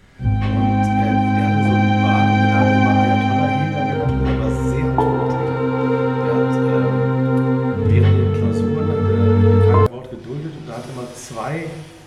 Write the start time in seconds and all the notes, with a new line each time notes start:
0.22 G#1 G#2 C4 G5
1.66 G5
2.61 C5 G#5
4.03 C2 C3 C4 A#4
4.98 A4 A5
7.83 G1 G2 A#3 A4
9.74 C6